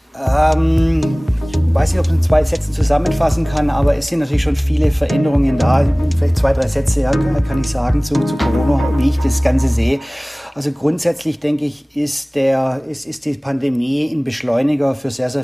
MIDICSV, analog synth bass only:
0, 0, Header, 1, 2, 480
1, 0, Start_track
1, 0, Key_signature, 4, "minor"
1, 0, Tempo, 508475
1, 251, Time_signature, 4, 2, 24, 8
1, 12070, End_track
2, 0, Start_track
2, 0, Title_t, "Analog synth bass"
2, 0, Program_c, 0, 38
2, 251, Note_on_c, 0, 37, 90
2, 939, Note_off_c, 0, 37, 0
2, 1451, Note_on_c, 0, 40, 93
2, 2139, Note_off_c, 0, 40, 0
2, 2170, Note_on_c, 0, 37, 87
2, 2371, Note_off_c, 0, 37, 0
2, 2411, Note_on_c, 0, 32, 82
2, 3819, Note_off_c, 0, 32, 0
2, 4091, Note_on_c, 0, 37, 90
2, 4779, Note_off_c, 0, 37, 0
2, 5291, Note_on_c, 0, 40, 98
2, 5979, Note_off_c, 0, 40, 0
2, 6012, Note_on_c, 0, 37, 93
2, 6211, Note_off_c, 0, 37, 0
2, 6252, Note_on_c, 0, 32, 85
2, 7659, Note_off_c, 0, 32, 0
2, 7932, Note_on_c, 0, 37, 93
2, 9334, Note_off_c, 0, 37, 0
2, 12070, End_track
0, 0, End_of_file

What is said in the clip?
Ähm, ich weiß nicht, ob man in zwei Sätzen zusammenfassen kann, aber es sind natürlich schon viele Veränderungen da. Vielleicht zwei, drei Sätze ja, kann ich sagen zu, zu Corona, wie ich das Ganze sehe. Also grundsätzlich denke ich, ist, der, ist, ist die Pandemie ein Beschleuniger für sehr, sehr